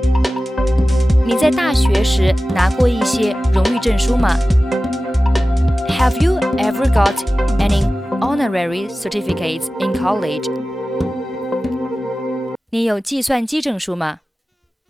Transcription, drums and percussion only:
0.03 closed hi-hat
0.15 low woodblock
0.25 snare, closed hi-hat
0.36 low woodblock
0.46 closed hi-hat
0.67 closed hi-hat
0.78 high conga, low conga
0.88 open hi-hat
1.00 closed hi-hat
1.10 kick, closed hi-hat
1.31 closed hi-hat
1.43 high conga
1.52 closed hi-hat
1.74 closed hi-hat
1.85 low woodblock
1.95 snare, closed hi-hat
2.16 closed hi-hat
2.28 kick
2.38 closed hi-hat
2.50 low conga
2.59 open hi-hat, low woodblock
2.71 closed hi-hat
2.80 kick, closed hi-hat
3.02 closed hi-hat
3.13 high conga
3.23 closed hi-hat
3.44 closed hi-hat
3.56 low woodblock
3.65 snare, closed hi-hat
3.77 low woodblock
3.87 closed hi-hat
4.08 closed hi-hat
4.20 high conga, low conga
4.29 open hi-hat
4.41 closed hi-hat
4.50 kick, closed hi-hat
4.72 closed hi-hat
4.84 high conga
4.93 closed hi-hat
5.14 closed hi-hat
5.26 low woodblock
5.35 snare, closed hi-hat
5.57 closed hi-hat
5.68 kick
5.78 closed hi-hat
5.89 low conga
5.99 open hi-hat, low woodblock
6.11 closed hi-hat
6.20 kick, closed hi-hat
6.42 closed hi-hat
6.53 high conga
6.63 closed hi-hat
6.84 closed hi-hat
6.96 low conga, low woodblock
7.06 snare, closed hi-hat
7.17 low woodblock
7.27 closed hi-hat
7.48 closed hi-hat, high tom
7.59 closed hi-hat, high tom, low conga
7.69 open hi-hat, mid tom
7.81 closed hi-hat, mid tom
7.91 crash
8.24 high conga
9.29 low conga
9.94 high conga
11.01 high conga, low conga
11.64 high conga

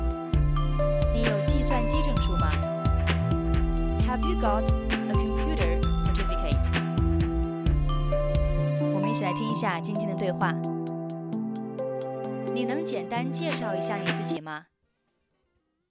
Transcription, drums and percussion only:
0.11 closed hi-hat
0.33 kick, closed hi-hat
0.56 closed hi-hat
0.79 closed hi-hat
1.02 kick, closed hi-hat
1.25 clap, closed hi-hat
1.48 kick, closed hi-hat
1.71 closed hi-hat
1.94 closed hi-hat, open hi-hat
2.01 closed hi-hat
2.09 closed hi-hat
2.17 kick, closed hi-hat
2.40 kick, closed hi-hat
2.52 clap
2.63 closed hi-hat
2.85 kick, closed hi-hat
3.08 clap, closed hi-hat
3.31 kick, closed hi-hat
3.54 kick, closed hi-hat
3.77 closed hi-hat
4.00 kick, closed hi-hat
4.23 closed hi-hat
4.46 closed hi-hat
4.69 kick, closed hi-hat
4.92 clap, closed hi-hat
5.14 kick, closed hi-hat
5.37 closed hi-hat
5.60 clap, closed hi-hat
5.83 kick, closed hi-hat
6.06 kick, closed hi-hat
6.18 clap
6.29 closed hi-hat
6.52 kick, closed hi-hat
6.75 clap, closed hi-hat
6.98 kick, closed hi-hat
7.21 kick, closed hi-hat
7.43 closed hi-hat
7.66 kick, closed hi-hat
7.89 closed hi-hat
8.12 closed hi-hat
8.35 kick, closed hi-hat
9.50 closed hi-hat
9.72 closed hi-hat
9.95 closed hi-hat
10.18 closed hi-hat
10.41 closed hi-hat
10.64 closed hi-hat
10.87 closed hi-hat
11.10 closed hi-hat
11.33 closed hi-hat
11.56 closed hi-hat
11.79 closed hi-hat
12.01 closed hi-hat
12.24 closed hi-hat
12.47 closed hi-hat
12.70 closed hi-hat
12.93 closed hi-hat
13.16 closed hi-hat
13.39 closed hi-hat
13.51 clap
13.62 closed hi-hat
13.85 closed hi-hat
14.08 clap, closed hi-hat
14.30 closed hi-hat

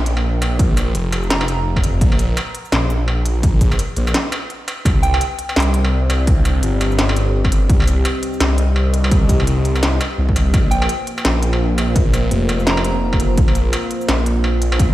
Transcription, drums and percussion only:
0.06 closed hi-hat
0.17 struck metal
0.42 closed hi-hat, struck metal
0.59 kick, closed hi-hat
0.77 closed hi-hat, struck metal, shaker
0.95 closed hi-hat
1.12 closed hi-hat, struck metal
1.23 shaker
1.30 snare, closed hi-hat
1.41 struck metal
1.48 closed hi-hat
1.76 kick, struck metal
1.84 closed hi-hat
2.01 kick, closed hi-hat
2.12 struck metal
2.19 closed hi-hat, shaker
2.37 closed hi-hat, struck metal
2.55 closed hi-hat
2.65 shaker
2.72 snare, closed hi-hat, struck metal
2.90 closed hi-hat
3.08 struck metal
3.26 closed hi-hat
3.43 kick, closed hi-hat
3.61 kick, closed hi-hat, shaker
3.72 struck metal, shaker
3.79 closed hi-hat
3.97 closed hi-hat
4.07 struck metal, shaker
4.14 snare, closed hi-hat
4.32 closed hi-hat, struck metal
4.50 closed hi-hat
4.68 closed hi-hat, struck metal
4.85 kick, closed hi-hat, struck metal
5.03 closed hi-hat, shaker
5.14 struck metal
5.21 closed hi-hat
5.39 closed hi-hat
5.49 struck metal, shaker
5.56 snare, closed hi-hat
5.60 closed hi-hat
5.62 closed hi-hat
5.74 closed hi-hat
5.85 struck metal
6.10 closed hi-hat, struck metal
6.27 kick, closed hi-hat
6.45 closed hi-hat, struck metal, shaker
6.63 closed hi-hat
6.81 closed hi-hat, struck metal
6.91 shaker
6.99 snare, closed hi-hat
7.09 struck metal
7.16 closed hi-hat
7.44 kick, struck metal
7.52 closed hi-hat
7.69 kick, closed hi-hat
7.80 struck metal
7.82 struck metal
7.84 struck metal
7.86 closed hi-hat, struck metal, shaker
8.05 closed hi-hat, struck metal
8.23 closed hi-hat
8.33 shaker
8.40 snare, closed hi-hat, struck metal
8.58 closed hi-hat
8.76 struck metal
8.94 closed hi-hat
9.04 struck metal
9.11 kick, closed hi-hat
9.29 kick, closed hi-hat, shaker
9.40 struck metal
9.47 closed hi-hat
9.65 closed hi-hat
9.76 struck metal, shaker
9.83 snare, closed hi-hat
10.01 closed hi-hat, struck metal
10.29 kick
10.36 closed hi-hat, struck metal
10.54 kick, closed hi-hat, struck metal
10.71 closed hi-hat, shaker
10.82 struck metal
10.89 closed hi-hat
11.07 closed hi-hat
11.18 struck metal, shaker
11.25 snare, closed hi-hat
11.43 closed hi-hat
11.53 struck metal
11.78 closed hi-hat, struck metal
11.96 kick, closed hi-hat
12.14 closed hi-hat, struck metal, shaker
12.31 closed hi-hat
12.49 closed hi-hat, struck metal
12.60 shaker
12.67 snare, closed hi-hat
12.77 struck metal
12.84 closed hi-hat
13.13 kick, struck metal
13.20 closed hi-hat
13.38 kick, closed hi-hat
13.48 struck metal
13.55 closed hi-hat, shaker
13.73 closed hi-hat, struck metal
13.91 closed hi-hat
14.01 shaker
14.09 snare, closed hi-hat, struck metal
14.26 closed hi-hat
14.44 struck metal
14.62 closed hi-hat
14.72 struck metal
14.79 kick, closed hi-hat

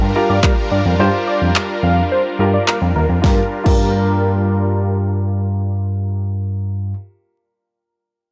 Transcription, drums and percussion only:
0.43 kick, clap
1.56 clap
2.68 clap
3.24 kick, snare
3.66 kick, crash

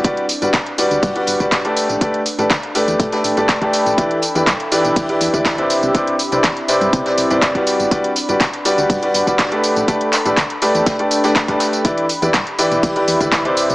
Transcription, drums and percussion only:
0.04 kick, closed hi-hat, tambourine
0.17 closed hi-hat
0.29 closed hi-hat, open hi-hat, tambourine
0.42 closed hi-hat, tambourine
0.54 kick, snare, clap, closed hi-hat, tambourine
0.66 closed hi-hat
0.78 closed hi-hat, open hi-hat, tambourine
0.91 closed hi-hat, tambourine
1.02 kick, closed hi-hat, open hi-hat, tambourine
1.16 closed hi-hat
1.27 closed hi-hat, open hi-hat, tambourine
1.40 kick, closed hi-hat, tambourine
1.51 kick, snare, clap, closed hi-hat, tambourine
1.65 closed hi-hat
1.76 closed hi-hat, open hi-hat, tambourine
1.89 closed hi-hat, tambourine
2.01 kick, closed hi-hat, tambourine
2.14 closed hi-hat
2.25 closed hi-hat, open hi-hat, tambourine
2.39 closed hi-hat, tambourine
2.50 kick, snare, clap, closed hi-hat, tambourine
2.63 closed hi-hat
2.75 closed hi-hat, open hi-hat, tambourine
2.88 closed hi-hat, tambourine
2.99 kick, closed hi-hat, tambourine
3.12 snare, closed hi-hat
3.24 closed hi-hat, open hi-hat, tambourine
3.37 closed hi-hat, tambourine
3.48 kick, snare, clap, closed hi-hat, tambourine
3.62 kick, closed hi-hat
3.73 closed hi-hat, open hi-hat, tambourine
3.86 closed hi-hat, tambourine
3.98 kick, closed hi-hat, tambourine
4.11 closed hi-hat
4.22 closed hi-hat, open hi-hat, tambourine
4.35 closed hi-hat, tambourine
4.46 kick, snare, clap, closed hi-hat, tambourine
4.60 closed hi-hat
4.71 closed hi-hat, open hi-hat, tambourine
4.85 closed hi-hat, tambourine
4.96 kick, closed hi-hat, open hi-hat, tambourine
5.09 closed hi-hat
5.21 closed hi-hat, open hi-hat, tambourine
5.34 kick, closed hi-hat, tambourine
5.45 kick, snare, clap, closed hi-hat, tambourine
5.58 closed hi-hat
5.70 closed hi-hat, open hi-hat, tambourine
5.83 closed hi-hat, tambourine
5.94 kick, closed hi-hat, tambourine
6.07 closed hi-hat
6.19 closed hi-hat, open hi-hat, tambourine
6.32 closed hi-hat, tambourine
6.43 kick, snare, clap, closed hi-hat, tambourine
6.57 closed hi-hat
6.68 closed hi-hat, open hi-hat, tambourine
6.81 closed hi-hat, tambourine
6.93 kick, closed hi-hat, tambourine
7.06 snare, closed hi-hat
7.17 closed hi-hat, open hi-hat, tambourine
7.30 closed hi-hat, tambourine
7.42 kick, snare, clap, closed hi-hat, tambourine
7.55 kick, closed hi-hat
7.67 closed hi-hat, open hi-hat, tambourine
7.80 closed hi-hat, tambourine
7.91 kick, closed hi-hat, tambourine
8.04 closed hi-hat
8.16 closed hi-hat, open hi-hat, tambourine
8.29 closed hi-hat, tambourine
8.40 kick, snare, clap, closed hi-hat, tambourine
8.53 closed hi-hat
8.65 closed hi-hat, open hi-hat, tambourine
8.78 closed hi-hat, tambourine
8.89 kick, closed hi-hat, open hi-hat, tambourine
9.03 closed hi-hat
9.14 closed hi-hat, open hi-hat, tambourine
9.27 kick, closed hi-hat, tambourine
9.39 kick, snare, clap, closed hi-hat, tambourine
9.52 closed hi-hat
9.64 closed hi-hat, open hi-hat, tambourine
9.76 closed hi-hat, tambourine
9.88 kick, closed hi-hat, tambourine
10.01 closed hi-hat
10.12 clap, closed hi-hat, open hi-hat, tambourine
10.26 closed hi-hat, tambourine
10.37 kick, snare, clap, closed hi-hat, tambourine
10.50 closed hi-hat
10.62 closed hi-hat, open hi-hat, tambourine
10.75 closed hi-hat, tambourine
10.86 kick, snare, closed hi-hat, tambourine
10.99 closed hi-hat
11.11 closed hi-hat, open hi-hat, tambourine
11.24 snare, closed hi-hat, tambourine
11.35 kick, snare, clap, closed hi-hat, tambourine
11.48 kick, closed hi-hat
11.60 snare, closed hi-hat, open hi-hat, tambourine
11.73 closed hi-hat, tambourine
11.85 kick, closed hi-hat, tambourine
11.98 closed hi-hat
12.09 closed hi-hat, open hi-hat, tambourine
12.22 closed hi-hat, tambourine
12.34 kick, snare, clap, closed hi-hat, tambourine
12.47 closed hi-hat
12.59 closed hi-hat, open hi-hat, tambourine
12.71 closed hi-hat, tambourine
12.83 kick, closed hi-hat, open hi-hat, tambourine
12.96 closed hi-hat
13.08 closed hi-hat, open hi-hat, tambourine
13.21 kick, closed hi-hat, tambourine
13.32 kick, snare, clap, closed hi-hat, tambourine
13.45 closed hi-hat
13.57 closed hi-hat, open hi-hat, tambourine
13.70 closed hi-hat, tambourine

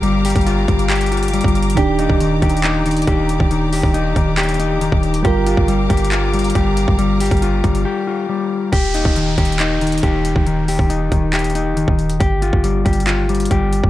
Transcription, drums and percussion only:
0.03 closed hi-hat
0.25 closed hi-hat, open hi-hat
0.30 closed hi-hat
0.36 kick, closed hi-hat
0.41 closed hi-hat
0.47 closed hi-hat
0.68 kick, closed hi-hat
0.79 closed hi-hat
0.90 clap, closed hi-hat
0.95 closed hi-hat
1.01 closed hi-hat
1.06 closed hi-hat
1.12 closed hi-hat
1.17 closed hi-hat
1.23 closed hi-hat
1.28 closed hi-hat
1.34 closed hi-hat
1.41 kick, closed hi-hat
1.48 closed hi-hat
1.55 closed hi-hat
1.63 closed hi-hat
1.70 closed hi-hat
1.77 kick, closed hi-hat
1.99 closed hi-hat
2.10 kick
2.20 closed hi-hat
2.42 kick, closed hi-hat
2.49 closed hi-hat
2.57 closed hi-hat
2.64 clap, closed hi-hat
2.86 closed hi-hat
2.91 closed hi-hat
2.97 closed hi-hat
3.02 closed hi-hat
3.07 kick, closed hi-hat
3.29 closed hi-hat
3.40 kick
3.51 closed hi-hat
3.73 open hi-hat
3.83 kick
3.94 closed hi-hat
4.16 kick, closed hi-hat
4.38 clap, closed hi-hat
4.43 closed hi-hat
4.49 closed hi-hat
4.54 closed hi-hat
4.60 closed hi-hat
4.81 closed hi-hat
4.92 kick
5.03 closed hi-hat
5.14 closed hi-hat
5.25 kick, closed hi-hat
5.47 closed hi-hat
5.57 kick
5.68 closed hi-hat
5.90 kick, closed hi-hat
5.97 closed hi-hat
6.05 closed hi-hat
6.12 clap, closed hi-hat
6.34 closed hi-hat
6.39 closed hi-hat
6.44 closed hi-hat
6.50 closed hi-hat
6.55 kick, closed hi-hat
6.77 closed hi-hat
6.88 kick
6.99 closed hi-hat
7.20 closed hi-hat, open hi-hat
7.26 closed hi-hat
7.31 kick, closed hi-hat
7.37 closed hi-hat
7.42 closed hi-hat
7.64 kick, closed hi-hat
7.75 closed hi-hat
8.73 kick, closed hi-hat
8.94 closed hi-hat
9.05 kick
9.16 closed hi-hat
9.38 kick, closed hi-hat
9.45 closed hi-hat
9.52 closed hi-hat
9.60 clap, closed hi-hat
9.81 closed hi-hat
9.87 closed hi-hat
9.92 closed hi-hat
9.98 closed hi-hat
10.03 kick, closed hi-hat
10.25 closed hi-hat
10.36 kick
10.47 closed hi-hat
10.68 open hi-hat
10.79 kick
10.90 closed hi-hat
11.12 kick, closed hi-hat
11.33 clap, closed hi-hat
11.39 closed hi-hat
11.44 closed hi-hat
11.50 closed hi-hat
11.55 closed hi-hat
11.77 closed hi-hat
11.88 kick
11.99 closed hi-hat
12.10 closed hi-hat
12.20 kick, closed hi-hat
12.42 closed hi-hat
12.53 kick
12.64 closed hi-hat
12.86 kick, closed hi-hat
12.93 closed hi-hat
13.00 closed hi-hat
13.07 clap, closed hi-hat
13.29 closed hi-hat
13.35 closed hi-hat
13.40 closed hi-hat
13.45 closed hi-hat
13.51 kick, closed hi-hat
13.73 closed hi-hat
13.84 kick

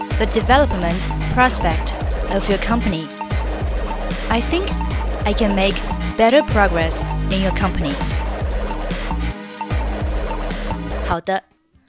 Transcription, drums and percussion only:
0.01 low woodblock
0.11 kick, closed hi-hat
0.21 low woodblock
0.31 closed hi-hat
0.41 kick
0.51 closed hi-hat
0.71 open hi-hat, low woodblock
0.81 closed hi-hat
0.91 snare, closed hi-hat
1.11 closed hi-hat, low woodblock
1.31 closed hi-hat
1.51 closed hi-hat, open hi-hat
1.57 closed hi-hat, low woodblock
1.71 kick, closed hi-hat
1.81 low woodblock
1.91 closed hi-hat
2.01 kick
2.11 closed hi-hat
2.31 closed hi-hat, low woodblock
2.51 snare, closed hi-hat
2.71 closed hi-hat, low woodblock
2.91 closed hi-hat
3.11 closed hi-hat, open hi-hat
3.17 closed hi-hat, low woodblock
3.31 kick, closed hi-hat
3.41 low woodblock
3.51 closed hi-hat
3.61 kick
3.71 closed hi-hat
3.91 closed hi-hat, low woodblock
4.11 snare, closed hi-hat
4.31 closed hi-hat, low woodblock
4.51 closed hi-hat
4.71 closed hi-hat, open hi-hat
4.77 closed hi-hat, low woodblock
4.91 kick, closed hi-hat
5.01 low woodblock
5.11 closed hi-hat
5.21 kick
5.31 closed hi-hat
5.51 closed hi-hat, low woodblock
5.71 snare, closed hi-hat
5.91 closed hi-hat, low woodblock
6.11 closed hi-hat
6.31 closed hi-hat, open hi-hat
6.37 closed hi-hat, low woodblock
6.51 kick, closed hi-hat
6.61 low woodblock
6.71 closed hi-hat
6.81 kick
6.91 closed hi-hat
7.11 open hi-hat, low woodblock
7.21 closed hi-hat
7.31 snare, closed hi-hat
7.51 closed hi-hat, low woodblock
7.61 kick
7.71 closed hi-hat
7.91 snare, closed hi-hat, open hi-hat
7.97 snare, closed hi-hat, low woodblock
8.11 kick, closed hi-hat
8.21 low woodblock
8.31 closed hi-hat
8.41 kick
8.51 closed hi-hat
8.71 closed hi-hat, low woodblock
8.91 snare, closed hi-hat
9.11 closed hi-hat, low woodblock
9.31 closed hi-hat
9.51 closed hi-hat, open hi-hat
9.57 closed hi-hat, low woodblock
9.71 kick, closed hi-hat
9.81 low woodblock
9.91 closed hi-hat
10.01 kick
10.11 closed hi-hat
10.31 closed hi-hat, low woodblock
10.51 snare, closed hi-hat
10.71 closed hi-hat, low woodblock
10.91 closed hi-hat
11.11 open hi-hat

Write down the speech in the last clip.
the development prospect of your company? I think I can make better progress in your company. 好的，